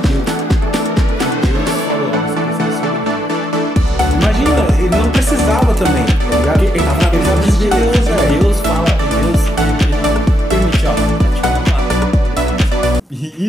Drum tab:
CC |----------------|----------------|x---------------|----------------|
HH |xxoxxxoxxxoxxxoo|----------------|xxoxxxoxxxoxxxoo|xxoxxxoxxxoxxxox|
CP |----------------|----------------|----x-------x---|----x-------x---|
SD |o-o-o-o-o-o-o-o-|----------------|--r---rr--------|-------r--------|
BD |o---o---o---o---|----------------|o---o---o---o---|o---o---o---o---|

CC |----------------|----------------|----------------|
HH |xxoxxxoxxxoxxxoo|xxoxxxoxxxoxxxox|xxoxxxoxxxoxxxoo|
CP |----x-------x---|-x--x-------x---|----x-------x---|
SD |--r---rr--------|-------r--------|--r---rr--------|
BD |o---o---o---o---|o---o---o---o---|o---o---o---o---|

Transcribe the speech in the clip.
Deus. E Deus falou, ó, você precisa ser obediente. Imagina, ele não precisava também, tá ligado? Porque ele tava na presença de Deus, e velho. Deus fala, e Deus ele, ele permite, ó, tá te chamando lá, obedece. E